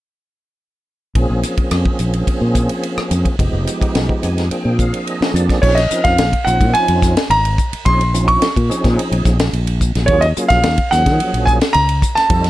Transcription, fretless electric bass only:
1.15 1.29 A#1 medium
1.30 1.43 A#1 medium
1.58 muted fretless electric bass stroke soft
1.71 1.85 F2 medium
2.00 2.26 A#1 medium
2.27 muted fretless electric bass stroke soft
2.41 2.68 A#2 medium
2.97 muted fretless electric bass stroke soft
3.11 3.25 F2 medium
3.25 muted fretless electric bass stroke soft
3.39 3.52 F1 medium
3.53 3.66 F1 medium
3.81 muted fretless electric bass stroke soft
3.95 4.09 B1 medium
4.23 4.49 F2 medium
4.51 muted fretless electric bass stroke soft
4.65 4.91 A#2 medium
5.21 muted fretless electric bass stroke soft
5.34 5.48 F2 medium
5.49 muted fretless electric bass stroke soft
5.63 5.89 A#1 medium
6.05 6.18 F2 medium
6.19 6.32 A#1 medium
6.47 6.62 A#1 medium
6.61 6.73 A#2 medium
6.74 muted fretless electric bass stroke soft
6.88 7.15 F2 medium
7.30 7.56 G#1 medium
7.73 muted fretless electric bass stroke soft
7.86 8.38 A#1 medium
8.42 muted fretless electric bass stroke soft
8.57 8.69 A#2 medium
8.85 8.97 A#2 medium
9.12 9.24 A#1 medium
9.25 9.51 A#1 medium
9.53 9.92 A#1 medium
9.95 10.08 A#1 medium
10.08 10.34 D#2 medium
10.37 muted fretless electric bass stroke soft
10.50 10.63 A#1 medium
10.64 10.77 D#2 medium
10.92 11.08 D#2 medium
11.06 11.19 D#3 medium
11.20 muted fretless electric bass stroke soft
11.34 11.59 A#1 medium
11.75 12.01 C#2 medium
12.16 muted fretless electric bass stroke soft
12.30 12.50 F2 medium

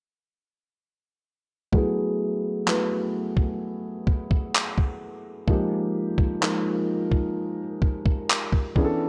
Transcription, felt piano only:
1.72 2.31 F#3 medium
1.72 2.31 A3 medium
1.72 2.31 B3 medium
1.72 2.32 E4 medium
1.72 2.32 G#4 medium
2.66 3.83 F#3 medium
2.66 3.83 A3 medium
2.66 3.84 B3 medium
2.66 3.84 E4 medium
2.66 3.84 B4 medium
5.47 6.06 F3 medium
5.47 6.06 G#3 medium
5.47 6.06 A#3 medium
5.47 6.07 D#4 medium
5.47 6.07 G4 medium
6.41 7.58 F3 medium
6.41 7.58 G#3 medium
6.41 7.58 A#3 medium
6.41 7.59 D#4 medium
6.41 7.59 A#4 medium
8.75 9.08 E3 medium
8.75 9.08 B3 medium
8.75 9.08 C#4 medium
8.75 9.08 D4 medium
8.75 8.83 G#4 medium
8.84 9.08 A4 loud

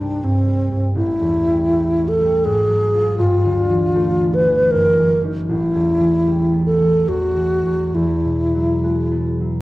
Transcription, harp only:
0.00 0.99 C2 soft
0.00 0.22 G2 soft
0.00 0.46 G3 soft
0.00 1.00 A#3 soft
0.00 1.00 C4 soft
0.23 0.71 G2 soft
0.47 1.44 G3 soft
0.72 1.00 G2 soft
0.96 2.48 A1 medium
1.21 2.48 E2 soft
1.45 2.19 G3 soft
1.70 2.48 A3 soft
1.95 2.48 C#4 soft
2.20 2.48 G3 soft
2.45 3.22 G#1 medium
2.69 3.21 F#3 soft
2.94 3.22 C4 soft
2.94 4.76 F4 soft
3.19 4.76 G1 medium
3.44 4.76 D2 soft
3.69 4.46 E3 soft
3.95 4.75 A3 soft
4.21 4.76 B3 soft
4.47 4.76 E3 soft
4.72 5.52 F#1 medium
4.99 5.53 E3 soft
5.24 7.99 C#4 soft
5.24 5.53 D#4 soft
5.49 7.99 A1 medium
5.75 7.06 E2 soft
6.00 6.79 E3 soft
6.27 7.99 G3 soft
6.53 9.10 B3 soft
6.80 7.35 E3 soft
7.07 7.64 E2 soft
7.36 7.99 E3 soft
7.66 7.94 E2 soft
7.95 9.61 E2 soft
8.25 9.61 B2 soft
8.54 9.39 F#3 soft
8.83 9.61 G#3 soft
9.11 9.61 B3 soft
9.41 9.61 F#3 soft

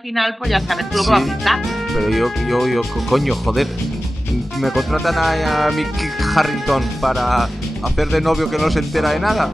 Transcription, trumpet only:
0.67 0.80 F4 medium
0.79 0.90 G4 medium
0.91 0.97 G#4 medium
1.04 1.26 F4 medium
1.28 1.33 G4 medium
1.40 1.66 G#4 medium
1.64 2.11 A#4 medium
2.11 3.51 G#4 medium
4.51 4.56 F4 medium
4.64 4.74 G4 medium
4.74 4.80 G#4 medium
4.87 5.10 F4 medium
5.10 5.16 G4 medium
5.22 5.45 G#4 medium
5.45 5.91 A#4 loud
5.92 7.33 G#4 loud

